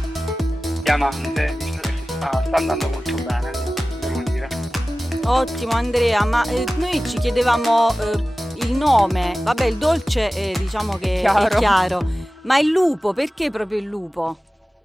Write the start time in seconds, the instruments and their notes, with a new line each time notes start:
0.04 synth pluck E4, closed hi-hat, tambourine
0.15 analog synth bass E2, synth pluck E5, open hi-hat, tambourine
0.28 synth pluck A4, closed hi-hat, tambourine
0.39 synth pluck E4, kick, closed hi-hat, tambourine
0.64 analog synth bass E2, synth pluck E4, open hi-hat, tambourine
0.76 closed hi-hat, tambourine
0.88 synth pluck B3, kick, clap, closed hi-hat, tambourine
1.00 synth pluck D4, closed hi-hat, tambourine
1.12 analog synth bass E2, open hi-hat, tambourine
1.25 synth pluck E4, finger snap, closed hi-hat, tambourine
1.36 kick, closed hi-hat, tambourine
1.48 synth pluck E4, clap, closed hi-hat, tambourine
1.60 analog synth bass E2, synth pluck E4, open hi-hat, tambourine
1.73 closed hi-hat, tambourine
1.84 synth pluck E4, kick, clap, closed hi-hat, tambourine
1.97 closed hi-hat, tambourine
2.09 analog synth bass E2, synth pluck B4, open hi-hat, tambourine
2.21 closed hi-hat, tambourine
2.33 synth pluck E5, kick, closed hi-hat, tambourine
2.46 synth pluck E4, closed hi-hat
2.57 analog synth bass E2, synth pluck E4, open hi-hat, tambourine
2.70 synth pluck F#4, closed hi-hat, tambourine
2.81 synth pluck G4, kick, clap, closed hi-hat, tambourine
2.94 clap, closed hi-hat, tambourine
3.06 analog synth bass E2, synth pluck E4, open hi-hat, tambourine
3.18 synth pluck B3, finger snap, closed hi-hat, tambourine
3.30 synth pluck E5, kick, closed hi-hat, tambourine
3.42 synth pluck B4, closed hi-hat, tambourine
3.54 analog synth bass D2, synth pluck E5, open hi-hat, tambourine
3.67 synth pluck F#4, closed hi-hat, tambourine
3.78 synth pluck G4, kick, clap, closed hi-hat, tambourine
3.91 synth pluck E4, closed hi-hat, tambourine
4.02 analog synth bass E2, synth pluck E4, open hi-hat, tambourine
4.15 synth pluck B3, closed hi-hat, tambourine
4.27 synth pluck E4, kick, closed hi-hat, tambourine
4.51 analog synth bass E2, synth pluck E4, open hi-hat, tambourine
4.63 closed hi-hat, tambourine
4.75 synth pluck B3, kick, clap, closed hi-hat, tambourine
4.88 synth pluck D4, closed hi-hat, tambourine
4.99 analog synth bass E2, open hi-hat, tambourine
5.12 synth pluck E4, finger snap, closed hi-hat, tambourine
5.23 kick, closed hi-hat, tambourine
5.36 synth pluck E4, clap, closed hi-hat, tambourine
5.48 analog synth bass E2, synth pluck E4, open hi-hat, tambourine
5.60 closed hi-hat, tambourine
5.72 synth pluck E4, kick, clap, closed hi-hat, tambourine
5.84 closed hi-hat, tambourine
5.96 analog synth bass E2, synth pluck B4, open hi-hat, tambourine
6.09 closed hi-hat, tambourine
6.20 synth pluck D#5, kick, closed hi-hat, tambourine
6.33 synth pluck D#4, closed hi-hat, tambourine
6.44 analog synth bass B1, synth pluck D#4, open hi-hat, tambourine
6.57 synth pluck F#4, closed hi-hat, tambourine
6.68 synth pluck F#4, kick, clap, closed hi-hat, tambourine
6.81 clap, closed hi-hat, tambourine
6.93 analog synth bass B1, synth pluck D#4, finger snap, open hi-hat, tambourine
7.05 synth pluck B3, finger snap, closed hi-hat, tambourine
7.17 synth pluck D#5, kick, closed hi-hat, tambourine
7.29 synth pluck B4, closed hi-hat, tambourine
7.41 analog synth bass D#2, open hi-hat, tambourine
7.54 synth pluck D#5, closed hi-hat, tambourine
7.65 synth pluck D#4, clap, closed hi-hat, tambourine
7.78 synth pluck D#5, closed hi-hat, tambourine
7.89 analog synth bass A1, open hi-hat, tambourine
8.02 synth pluck D#5, closed hi-hat, tambourine
8.14 synth pluck E4, kick, closed hi-hat, tambourine
8.38 analog synth bass E2, synth pluck E4, open hi-hat, tambourine
8.50 closed hi-hat, tambourine
8.62 synth pluck B3, kick, clap, closed hi-hat, tambourine
8.75 synth pluck D4, closed hi-hat, tambourine
8.86 analog synth bass E2, open hi-hat, tambourine
8.99 synth pluck E4, finger snap, closed hi-hat, tambourine
9.10 kick, closed hi-hat, tambourine
9.23 synth pluck E4, clap, closed hi-hat, tambourine
9.35 analog synth bass E2, synth pluck E4, open hi-hat, tambourine
9.47 closed hi-hat, tambourine
9.59 synth pluck E4, kick, clap, closed hi-hat, tambourine
9.71 closed hi-hat, tambourine
9.83 analog synth bass E2, synth pluck B4, open hi-hat, tambourine
9.96 closed hi-hat, tambourine
10.07 kick, closed hi-hat, tambourine
10.31 analog synth bass E2, open hi-hat, tambourine
10.44 closed hi-hat, tambourine
10.55 kick, clap, closed hi-hat, tambourine
10.68 clap, closed hi-hat, tambourine
10.80 analog synth bass E2, finger snap, open hi-hat, tambourine
10.92 finger snap, closed hi-hat, tambourine
11.04 kick, closed hi-hat, tambourine
11.17 closed hi-hat, tambourine
11.28 analog synth bass D2, open hi-hat, tambourine
11.41 closed hi-hat, tambourine
11.52 kick, clap, closed hi-hat, tambourine
11.65 closed hi-hat, tambourine
11.77 analog synth bass E2, open hi-hat, tambourine
11.89 closed hi-hat, tambourine
12.01 analog synth bass E2, synth pluck E4, kick